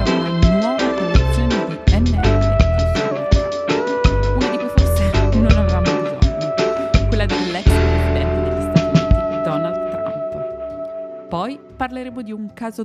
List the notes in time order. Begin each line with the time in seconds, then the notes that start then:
Already playing: C5 E5 C6
0.06 G3 C4 E4 G4 A4 B4, closed hi-hat, high bongo, low bongo
0.42 E5, kick, closed hi-hat, high bongo
0.62 closed hi-hat
0.78 G3 C4 E4 G4 A4 B4 D5 A5, closed hi-hat
0.97 G4, muted clean electric guitar stroke, high bongo
1.14 C2 C5, kick, cross-stick, closed hi-hat, high bongo
1.33 closed hi-hat
1.50 G3 C4 E4 G4 A4 B4, closed hi-hat, low bongo
1.87 E1, kick, closed hi-hat, high bongo
2.06 closed hi-hat
2.17 F#5
2.23 G1 G3 D4 F#4 G4 A4 E5, closed hi-hat
2.41 closed hi-hat, high bongo
2.60 E1, kick, cross-stick, closed hi-hat
2.78 muted clean electric guitar stroke, closed hi-hat
2.95 G3 D4 F#4 G4 A4, closed hi-hat, high bongo, low bongo
3.12 C#5
3.17 D5
3.31 D5, kick, closed hi-hat, high bongo
3.52 closed hi-hat
3.68 G3 D4 F#4 G4 A4 B4, cross-stick, closed hi-hat
3.87 G4 A4, muted clean electric guitar stroke, closed hi-hat, high bongo
4.04 G1, kick, cross-stick, closed hi-hat, high bongo
4.23 closed hi-hat
4.40 G3 D4 F#4 G4 A4 D5, closed hi-hat, low bongo
4.78 E1 D5, kick, closed hi-hat, high bongo
4.96 closed hi-hat
5.13 G1 G3 D4 F#4 G4 A4 E5, closed hi-hat
5.23 D5
5.32 C5, closed hi-hat, high bongo
5.42 D5
5.50 E1 D5, kick, cross-stick, closed hi-hat
5.68 muted clean electric guitar stroke, closed hi-hat
5.85 G3 D4 F#4 G4 A4, cross-stick, closed hi-hat, high bongo, low bongo
6.22 E5, kick, closed hi-hat, high bongo
6.41 closed hi-hat
6.58 G3 D4 F#4 G4 A4, cross-stick, closed hi-hat
6.76 G4 A4, muted clean electric guitar stroke, high bongo
6.94 G1, kick, cross-stick, closed hi-hat, high bongo
7.12 closed hi-hat
7.29 G3 D4 F#4 G4 A4, open hi-hat, low bongo
7.66 E1 G3 D4 F#4 G4 A4 E5, kick, crash, high bongo
7.71 A4
8.76 snare
8.95 snare
9.11 kick